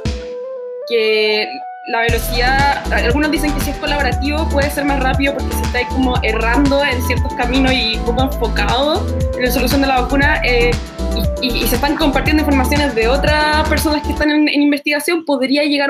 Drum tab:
CC |----------------|x---------------|----------------|----------------|
HH |----------------|-xox-xox-xox-xox|-xox-xox-xox-xox|-xox-xox-xox-xox|
SH |----------------|xxxxxxxxxxxxxxxx|xxxxxxxxxxxxxxxx|xxxxxxxxxxxxxxxx|
CP |----------------|----x------xx---|----x------xx---|----x------xx---|
SD |o---------------|----o-------o---|----o-------o---|----o-------o---|
BD |o---------------|o---o---o---o---|o---o---o---o---|o---o---o---o---|

CC |----------------|----------------|----------------|
HH |-xox-xox-xox-xox|-xox-xox-xox-xox|-xox-xox-xox-xox|
SH |xxxxxxxxxxxxxxxx|xxxxxxxxxxxxxxxx|xxxxxxxxxxxxxxxx|
CP |----x------xx---|----x------xx---|----x------xx---|
SD |----o-------o---|----o-------o---|----o-------o---|
BD |o---o---o---o---|o---o---o---o---|o---o---o---o---|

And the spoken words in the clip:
que la velocidad, algunos dicen que si es colaborativo puede ser más rápido porque si estáis como errando en ciertos caminos y poco enfocado en la solución de la vacuna eh, y, y, se están compartiendo informaciones de otras personas que están en, investigación, podría llegar